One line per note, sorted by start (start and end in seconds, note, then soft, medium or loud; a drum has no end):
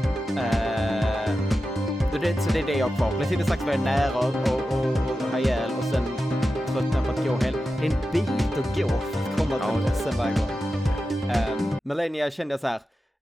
0.00 0.14 G1 loud
0.00 0.23 G2 medium
0.00 0.23 G3 medium
0.00 0.23 C4 medium
0.00 3.93 D4 medium
0.00 0.23 D4 medium
0.00 0.23 G4 medium
0.00 11.79 C5 medium
0.00 0.13 C5 medium
0.00 1.96 G5 medium
0.00 7.86 C6 medium
0.00 kick loud
0.00 closed hi-hat medium
0.16 0.25 G4 loud
0.16 closed hi-hat soft
0.28 0.38 G2 loud
0.28 0.38 D4 loud
0.28 clap medium
0.28 open hi-hat loud
0.40 0.51 G2 loud
0.40 0.61 G2 medium
0.40 0.61 G3 medium
0.40 0.50 C4 medium
0.40 0.61 C4 medium
0.40 0.61 D4 medium
0.40 0.61 G4 loud
0.40 closed hi-hat soft
0.53 0.63 G1 medium
0.53 0.64 C5 medium
0.53 kick loud
0.53 snare loud
0.53 clap medium
0.53 closed hi-hat medium
0.65 0.84 G2 medium
0.65 0.84 G3 medium
0.65 0.84 C4 medium
0.65 0.84 D4 medium
0.65 0.77 G4 loud
0.65 0.84 G4 medium
0.65 closed hi-hat soft
0.77 0.87 G2 medium
0.77 0.88 D4 medium
0.77 kick medium
0.77 open hi-hat medium
0.89 1.00 G2 medium
0.89 0.99 D4 loud
0.89 closed hi-hat soft
1.02 1.12 G1 loud
1.02 1.21 G2 medium
1.02 1.21 G3 medium
1.02 1.21 C4 medium
1.02 1.21 D4 medium
1.02 1.21 G4 medium
1.02 1.11 C5 medium
1.02 kick loud
1.02 closed hi-hat medium
1.14 1.24 G4 loud
1.14 closed hi-hat soft
1.26 1.37 G2 loud
1.26 1.58 G2 medium
1.26 1.58 G3 medium
1.26 1.58 C4 medium
1.26 1.36 D4 loud
1.26 1.58 D4 medium
1.26 1.58 A#4 medium
1.26 open hi-hat loud
1.39 1.49 G2 loud
1.39 1.48 C4 medium
1.39 closed hi-hat soft
1.51 1.61 G1 loud
1.51 1.63 C5 medium
1.51 kick loud
1.51 snare loud
1.51 clap medium
1.51 closed hi-hat medium
1.63 1.83 G2 medium
1.63 1.83 G3 medium
1.63 1.83 C4 medium
1.63 1.83 D4 medium
1.63 1.75 G4 loud
1.63 1.83 G4 medium
1.63 closed hi-hat soft
1.76 1.86 G2 medium
1.76 1.87 D4 medium
1.76 open hi-hat medium
1.88 1.98 G2 medium
1.88 1.98 D4 loud
1.88 closed hi-hat soft
2.00 2.10 G1 loud
2.00 2.20 G2 medium
2.00 2.20 G3 medium
2.00 2.20 C4 medium
2.00 2.20 D4 medium
2.00 2.20 G4 medium
2.00 2.10 C5 medium
2.00 3.95 F5 medium
2.00 kick loud
2.00 closed hi-hat medium
2.12 2.22 G4 loud
2.12 closed hi-hat soft
2.25 2.35 G2 loud
2.25 2.34 D4 loud
2.25 clap medium
2.25 open hi-hat loud
2.37 2.47 G2 loud
2.37 2.58 G2 medium
2.37 2.58 G3 medium
2.37 2.47 C4 medium
2.37 2.58 C4 medium
2.37 2.58 D4 medium
2.37 2.58 G4 loud
2.37 closed hi-hat soft
2.49 2.60 G1 medium
2.49 2.61 C5 medium
2.49 kick loud
2.49 snare loud
2.49 clap medium
2.49 closed hi-hat medium
2.62 2.81 G2 medium
2.62 2.81 G3 medium
2.62 2.81 C4 medium
2.62 2.81 D4 medium
2.62 2.73 G4 loud
2.62 2.81 G4 loud
2.62 closed hi-hat soft
2.74 2.84 G2 medium
2.74 2.85 D4 medium
2.74 open hi-hat medium
2.86 2.97 G2 medium
2.86 2.96 D4 loud
2.86 closed hi-hat soft
2.99 3.19 G1 loud
2.99 3.18 G2 medium
2.99 3.18 G3 medium
2.99 3.18 C4 medium
2.99 3.18 D4 medium
2.99 3.18 G4 medium
2.99 3.08 C5 medium
2.99 kick loud
2.99 closed hi-hat medium
3.11 3.21 G4 loud
3.11 closed hi-hat soft
3.23 3.33 G2 medium
3.23 3.33 C5 loud
3.23 open hi-hat loud
3.35 3.46 G2 loud
3.35 3.45 C4 medium
3.35 closed hi-hat soft
3.48 3.58 G1 loud
3.48 3.59 G4 medium
3.48 kick loud
3.48 snare loud
3.48 clap medium
3.48 closed hi-hat medium
3.60 3.94 G2 medium
3.60 3.94 G3 medium
3.60 3.94 C4 medium
3.60 3.72 D4 medium
3.60 3.94 D4 medium
3.60 3.94 G4 loud
3.60 closed hi-hat soft
3.72 3.83 G2 medium
3.72 3.82 C5 medium
3.72 open hi-hat medium
3.85 3.95 G2 loud
3.85 3.94 C4 medium
3.85 closed hi-hat soft
3.97 4.07 C2 loud
3.97 4.16 C3 medium
3.97 4.16 G3 medium
3.97 4.16 C4 medium
3.97 7.86 D#4 medium
3.97 4.16 D#4 medium
3.97 4.16 G4 medium
3.97 4.07 C5 medium
3.97 7.86 G5 medium
3.97 kick loud
3.97 closed hi-hat medium
4.09 4.19 G4 loud
4.09 closed hi-hat soft
4.22 4.32 C3 loud
4.22 4.31 D#4 loud
4.22 clap medium
4.22 open hi-hat loud
4.34 4.44 C3 loud
4.34 4.55 C3 medium
4.34 4.55 G3 medium
4.34 4.55 C4 medium
4.34 4.44 C4 medium
4.34 4.55 D#4 medium
4.34 4.55 G4 loud
4.34 closed hi-hat soft
4.46 4.56 C2 medium
4.46 4.58 C5 medium
4.46 kick loud
4.46 snare loud
4.46 clap medium
4.46 closed hi-hat medium
4.58 4.78 C3 medium
4.58 4.78 G3 medium
4.58 4.78 C4 medium
4.58 4.78 D#4 medium
4.58 4.78 G4 loud
4.58 4.70 G4 loud
4.58 closed hi-hat soft
4.71 4.81 C3 medium
4.71 4.82 D#4 medium
4.71 kick medium
4.71 open hi-hat medium
4.83 4.93 C3 medium
4.83 4.93 D#4 loud
4.83 closed hi-hat soft
4.95 5.06 C2 medium
4.95 5.15 C3 medium
4.95 5.15 G3 medium
4.95 5.15 C4 medium
4.95 5.15 D#4 medium
4.95 5.15 G4 medium
4.95 5.05 C5 medium
4.95 kick loud
4.95 closed hi-hat medium
5.08 5.17 G4 loud
5.08 closed hi-hat soft
5.20 5.30 C3 loud
5.20 5.51 C3 medium
5.20 5.51 G3 medium
5.20 5.51 C4 medium
5.20 5.30 D#4 loud
5.20 5.51 D#4 medium
5.20 5.51 A#4 medium
5.20 open hi-hat loud
5.32 5.42 C3 loud
5.32 5.42 C4 medium
5.32 closed hi-hat soft
5.44 5.55 C2 loud
5.44 5.56 C5 medium
5.44 kick loud
5.44 snare loud
5.44 clap medium
5.44 closed hi-hat medium
5.57 5.76 C3 medium
5.57 5.76 G3 medium
5.57 5.76 C4 medium
5.57 5.76 D#4 medium
5.57 5.68 G4 loud
5.57 5.76 G4 medium
5.57 closed hi-hat soft
5.69 5.79 C3 medium
5.69 5.80 D#4 medium
5.69 open hi-hat loud
5.81 5.92 C3 medium
5.81 5.91 D#4 loud
5.81 closed hi-hat soft
5.94 6.04 C2 loud
5.94 6.13 C3 medium
5.94 6.13 G3 medium
5.94 6.13 C4 medium
5.94 6.13 D#4 medium
5.94 6.13 G4 medium
5.94 6.03 C5 medium
5.94 kick loud
5.94 closed hi-hat medium
6.06 6.16 G4 loud
6.06 closed hi-hat soft
6.18 6.28 C3 loud
6.18 6.28 D#4 loud
6.18 clap soft
6.18 open hi-hat loud
6.31 6.51 C3 medium
6.31 6.41 C3 loud
6.31 6.51 G3 medium
6.31 6.51 C4 medium
6.31 6.40 C4 medium
6.31 6.51 D#4 medium
6.31 6.51 G4 loud
6.31 closed hi-hat soft
6.43 6.53 C2 medium
6.43 6.55 C5 medium
6.43 kick loud
6.43 snare loud
6.43 clap medium
6.43 closed hi-hat medium
6.55 6.75 C3 medium
6.55 6.75 G3 medium
6.55 6.74 C4 medium
6.55 6.75 D#4 medium
6.55 6.75 G4 medium
6.55 6.67 G4 loud
6.55 closed hi-hat soft
6.67 6.78 C3 medium
6.67 6.79 D#4 medium
6.67 open hi-hat medium
6.80 6.90 C3 medium
6.80 6.89 D#4 loud
6.80 closed hi-hat soft
6.92 7.12 C2 loud
6.92 7.11 C3 medium
6.92 7.11 G3 medium
6.92 7.11 C4 medium
6.92 7.11 D#4 medium
6.92 7.11 G4 loud
6.92 7.02 C5 medium
6.92 kick loud
6.92 closed hi-hat medium
7.04 7.14 G4 loud
7.04 closed hi-hat soft
7.17 7.48 C3 medium
7.17 7.27 C3 medium
7.17 7.48 G3 medium
7.17 7.48 C4 medium
7.17 7.48 D#4 medium
7.17 7.26 D#4 loud
7.17 7.48 A#4 medium
7.17 open hi-hat loud
7.29 7.39 C3 loud
7.29 7.39 C4 medium
7.29 closed hi-hat soft
7.41 7.51 C2 loud
7.41 7.53 C5 medium
7.41 kick loud
7.41 snare loud
7.41 clap medium
7.41 closed hi-hat medium
7.53 7.73 C3 medium
7.53 7.73 G3 medium
7.53 7.73 C4 medium
7.53 7.73 D#4 medium
7.53 7.65 G4 loud
7.53 7.73 G4 medium
7.53 closed hi-hat soft
7.66 7.76 C3 medium
7.66 7.77 D#4 medium
7.66 open hi-hat loud
7.78 7.88 C3 loud
7.78 7.88 D#4 loud
7.78 closed hi-hat soft
7.90 8.01 G1 loud
7.90 8.10 G2 medium
7.90 8.10 G3 medium
7.90 8.10 C4 medium
7.90 11.79 D4 medium
7.90 8.10 D4 medium
7.90 8.10 G4 medium
7.90 8.00 C5 medium
7.90 11.79 G5 medium
7.90 11.79 C6 medium
7.90 kick loud
7.90 closed hi-hat loud
8.03 8.12 G4 loud
8.03 closed hi-hat soft
8.15 8.25 G2 loud
8.15 8.25 D4 loud
8.15 clap medium
8.15 open hi-hat loud
8.27 8.38 G2 loud
8.27 8.48 G2 medium
8.27 8.48 G3 medium
8.27 8.37 C4 medium
8.27 8.48 C4 medium
8.27 8.48 D4 medium
8.27 8.48 G4 loud
8.27 closed hi-hat soft
8.39 8.50 G1 medium
8.39 8.51 C5 medium
8.39 kick loud
8.39 snare loud
8.39 clap medium
8.39 closed hi-hat loud
8.52 8.71 G2 medium
8.52 8.71 G3 medium
8.52 8.71 C4 medium
8.52 8.71 D4 medium
8.52 8.63 G4 loud
8.52 8.71 G4 loud
8.52 closed hi-hat soft
8.64 8.74 G2 medium
8.64 8.75 D4 medium
8.64 kick medium
8.64 open hi-hat loud
8.76 8.87 G2 medium
8.76 8.86 D4 loud
8.76 closed hi-hat soft
8.89 8.99 G1 loud
8.89 9.08 G2 medium
8.89 9.08 G3 medium
8.89 9.08 C4 medium
8.89 9.08 D4 medium
8.89 9.08 G4 loud
8.89 8.98 C5 medium
8.89 kick loud
8.89 closed hi-hat loud
9.01 9.11 G4 loud
9.01 closed hi-hat soft
9.13 9.44 G2 medium
9.13 9.24 G2 loud
9.13 9.44 G3 medium
9.13 9.44 C4 medium
9.13 9.23 D4 loud
9.13 9.44 D4 medium
9.13 9.44 A#4 medium
9.13 open hi-hat loud
9.25 9.36 G2 loud
9.25 9.35 C4 medium
9.25 closed hi-hat soft
9.38 9.48 G1 loud
9.38 9.50 C5 medium
9.38 kick loud
9.38 snare loud
9.38 clap medium
9.38 closed hi-hat medium
9.50 9.70 G2 medium
9.50 9.70 G3 medium
9.50 9.70 C4 medium
9.50 9.70 D4 medium
9.50 9.62 G4 loud
9.50 9.70 G4 medium
9.50 closed hi-hat soft
9.62 9.73 G2 medium
9.62 9.73 D4 medium
9.62 open hi-hat loud
9.75 9.85 G2 loud
9.75 9.84 D4 loud
9.75 closed hi-hat soft
9.87 9.97 G1 loud
9.87 10.06 G2 medium
9.87 10.06 G3 medium
9.87 10.06 C4 medium
9.87 10.06 D4 medium
9.87 10.06 G4 medium
9.87 9.97 C5 medium
9.87 kick loud
9.87 closed hi-hat loud
9.99 10.09 G4 loud
9.99 snare soft
9.99 closed hi-hat soft
10.12 10.22 G2 loud
10.12 10.21 D4 loud
10.12 kick medium
10.12 clap medium
10.12 open hi-hat loud
10.24 10.45 G2 medium
10.24 10.34 G2 loud
10.24 10.45 G3 medium
10.24 10.45 C4 medium
10.24 10.34 C4 medium
10.24 10.45 D4 medium
10.24 10.45 G4 loud
10.36 10.46 G1 medium
10.36 10.48 C5 medium
10.36 kick loud
10.36 snare loud
10.36 clap medium
10.36 closed hi-hat loud
10.49 10.68 G2 medium
10.49 10.68 G3 medium
10.49 10.68 C4 medium
10.49 10.68 D4 medium
10.49 10.68 G4 loud
10.49 10.60 G4 loud
10.49 closed hi-hat soft
10.61 10.71 G2 medium
10.61 10.72 D4 medium
10.61 open hi-hat loud
10.73 10.83 G2 medium
10.73 10.83 D4 loud
10.73 closed hi-hat soft
10.85 10.96 G1 loud
10.85 11.05 G2 medium
10.85 11.05 G3 medium
10.85 11.05 C4 medium
10.85 11.05 D4 medium
10.85 11.05 G4 medium
10.85 10.95 C5 medium
10.85 kick loud
10.85 closed hi-hat medium
10.98 11.08 G4 loud
10.98 closed hi-hat soft
11.10 11.20 G2 medium
11.10 11.20 D4 loud
11.10 open hi-hat loud
11.22 11.33 G2 medium
11.22 11.32 C4 medium
11.22 closed hi-hat soft
11.35 11.45 G1 medium
11.35 11.46 C5 medium
11.35 kick loud
11.35 snare loud
11.35 clap medium
11.35 closed hi-hat loud
11.47 11.79 G2 medium
11.47 11.79 G3 medium
11.47 11.79 C4 medium
11.47 11.79 D4 medium
11.47 11.79 G4 loud
11.47 11.59 G4 loud
11.47 closed hi-hat soft
11.59 11.69 G2 medium
11.59 11.70 D4 medium
11.59 open hi-hat loud
11.59 high tom medium
11.71 11.79 G2 medium
11.71 11.79 D4 loud
11.71 closed hi-hat soft
11.71 mid tom medium